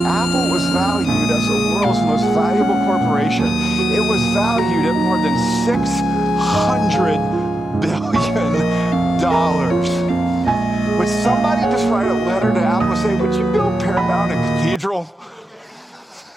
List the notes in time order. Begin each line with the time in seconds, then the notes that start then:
Already playing: A#1 F2 F3 F4 F6
0.34 C#4
0.71 F2
1.07 A#1 G#3 D#6
1.47 G#4
1.84 A#2 F5
2.22 G#4 F#5
2.60 C#4
3.00 A#2
3.39 D#2 F#3 D#6
3.78 F#4
4.17 A#2
4.56 F#3 F#4 A#5
4.95 D#4
5.34 A#2
5.73 C#2 F3 G#5
6.12 G#4
6.52 G#2 D#5
6.92 G#4 F5
7.32 F4
7.73 G#2
8.14 A#1 F3 C#5 C#6
8.54 A#4 D#5
8.92 F2 F5
9.31 F3 A#4 D#5 A#5
9.70 F4 C#5
10.09 F2 F5
10.46 A#1 G#3 D#5 G#5
10.86 G#4
11.25 A#2 F5
11.62 A#3 G#4 C#5 F#5
12.02 A#3 F#4 D#5
12.41 A#2 G#3 C#5
12.80 D#2 F#3 D#5 D#6
13.19 F#4 B4
13.58 A#2 C#5
13.97 F3 D#5 F#5 B5
14.34 A#2 D#3
14.73 F#4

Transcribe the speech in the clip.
Apple was valued as the world's most valuable corporation. It was valued at more than $600 billion. Would somebody just write a letter to Apple and say, Would you build Paramount a cathedral?